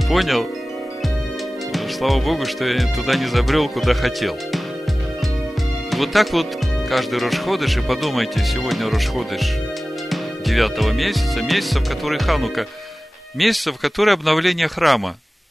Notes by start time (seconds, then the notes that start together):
Already playing: B2 A#3 C#4 D#4 F#4 A#4
0.00 F5, closed hi-hat
0.22 closed hi-hat
0.35 F#4 B4
0.55 A#4 D#5
0.69 C#5 F#5
0.90 F#4 C#5
1.00 G#2 G3 C4 D#4 A#4 D#5, kick
1.05 G4 A#4, closed hi-hat
1.39 closed hi-hat
1.59 F5, closed hi-hat
1.74 D#5, snare, closed hi-hat
2.09 D#5, kick, closed hi-hat
2.45 closed hi-hat
2.78 F5, kick, closed hi-hat
3.13 A#4 D#5, snare, closed hi-hat
3.34 kick, closed hi-hat
3.48 C5 G5, closed hi-hat
3.69 G4 C5
3.79 D#2 D#3 D#4 F4 G4 D#5, kick
3.84 G4 A#4, closed hi-hat
4.18 closed hi-hat
4.38 F5, closed hi-hat
4.53 D#5, snare, closed hi-hat
4.88 D#5, kick, closed hi-hat
5.18 B2 A#3 C#4 D#4 C#5
5.23 F#4 A#4, kick, closed hi-hat
5.57 F5, kick, closed hi-hat
5.92 F#4 B4, snare, closed hi-hat
6.13 A#4 D#5, closed hi-hat
6.27 C#5 F#5, closed hi-hat
6.48 F#4 C#5
6.58 C4 D#4 D#5, kick
6.62 G#2 G3 C4 G4 A#4, closed hi-hat
6.97 closed hi-hat
7.19 F5, closed hi-hat
7.31 D#5, snare, closed hi-hat
7.67 D#5, kick, closed hi-hat
8.03 closed hi-hat
8.35 F5, kick, closed hi-hat
8.71 A#4 D#5, snare, closed hi-hat
8.92 kick, closed hi-hat
9.06 C5 G5, closed hi-hat
9.27 G4 C5
9.38 D#2 D#3 D#4 F4 G4 D#5, kick, closed hi-hat
9.42 G4 A#4
9.77 closed hi-hat
9.97 F5, closed hi-hat
10.11 D#5, snare, closed hi-hat
10.44 D#5, kick, closed hi-hat
10.77 C#4 D#4, kick
10.81 B2 A#3 C#4 D#4 F#4 A#4, closed hi-hat
11.16 F5, kick, closed hi-hat
11.50 F#4 B4, snare, closed hi-hat
11.71 A#4 D#5, kick, closed hi-hat
11.85 C#5 F#5, closed hi-hat
12.07 F#4 C#5
12.20 G#3 C4 D#4 G4 A#4 C5 D#5, kick, clap